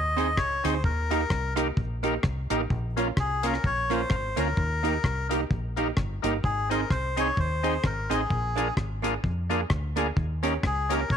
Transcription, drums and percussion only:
0.18 closed hi-hat medium
0.37 kick loud
0.37 cross-stick loud
0.65 closed hi-hat medium
0.84 kick loud
1.11 closed hi-hat medium
1.30 kick loud
1.30 cross-stick loud
1.57 cross-stick medium
1.57 closed hi-hat loud
1.77 kick loud
2.04 closed hi-hat medium
2.23 kick loud
2.23 cross-stick loud
2.50 closed hi-hat loud
2.70 kick loud
2.97 closed hi-hat medium
3.17 kick loud
3.17 cross-stick loud
3.43 closed hi-hat loud
3.54 cross-stick medium
3.64 kick loud
3.91 closed hi-hat medium
4.10 kick loud
4.10 cross-stick loud
4.37 closed hi-hat medium
4.57 kick loud
4.85 closed hi-hat medium
5.04 kick loud
5.04 cross-stick loud
5.31 closed hi-hat loud
5.51 kick loud
5.77 closed hi-hat medium
5.97 kick loud
5.97 cross-stick loud
6.24 closed hi-hat loud
6.44 kick medium
6.71 closed hi-hat medium
6.90 kick loud
6.90 cross-stick loud
7.17 closed hi-hat loud
7.37 kick loud
7.64 closed hi-hat medium
7.84 kick loud
7.84 cross-stick loud
8.11 closed hi-hat medium
8.30 kick loud
8.58 closed hi-hat medium
8.77 kick loud
8.77 cross-stick loud
9.04 closed hi-hat loud
9.24 kick loud
9.51 closed hi-hat medium
9.70 kick loud
9.70 cross-stick loud
9.97 closed hi-hat medium
10.17 kick loud
10.43 closed hi-hat medium
10.63 kick loud
10.63 cross-stick loud
10.90 closed hi-hat loud
11.10 kick loud

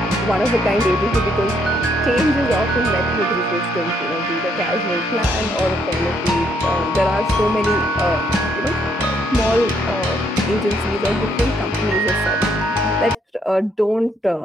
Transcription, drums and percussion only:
0.11 snare loud
0.11 closed hi-hat medium
0.45 closed hi-hat medium
0.80 closed hi-hat medium
1.14 kick loud
1.14 closed hi-hat medium
1.49 closed hi-hat medium
1.83 closed hi-hat medium
2.17 snare loud
2.17 closed hi-hat medium
2.51 closed hi-hat medium
2.85 closed hi-hat medium
5.23 kick loud
5.23 crash loud
5.23 tambourine medium
5.40 tambourine soft
5.59 ride medium
5.92 ride medium
6.26 snare loud
6.26 ride medium
6.26 tambourine medium
6.59 ride medium
6.59 tambourine soft
6.95 ride medium
7.29 kick loud
7.29 ride loud
7.29 tambourine medium
7.48 tambourine soft
7.64 ride medium
7.99 ride medium
8.32 snare loud
8.32 ride medium
8.32 tambourine medium
8.67 ride medium
8.67 tambourine soft
9.00 ride medium
9.35 kick loud
9.35 crash loud
9.35 tambourine medium
9.52 tambourine soft
9.69 ride medium
10.03 ride medium
10.36 snare loud
10.36 ride loud
10.36 tambourine medium
10.71 ride medium
11.05 ride medium
11.39 kick loud
11.39 ride loud
11.39 tambourine medium
11.74 ride medium
11.74 tambourine soft
12.08 ride medium
12.25 tambourine soft
12.42 snare loud
12.42 ride medium
12.42 tambourine medium
12.76 ride medium
13.11 ride medium
13.11 tambourine soft

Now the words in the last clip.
one of a kind agency because change is often met with resistance you know be it a casual plan hmm. or a policy uh, there are so many uh, you know uh, small uh, agencies or different companies as such mm-hmm. that don't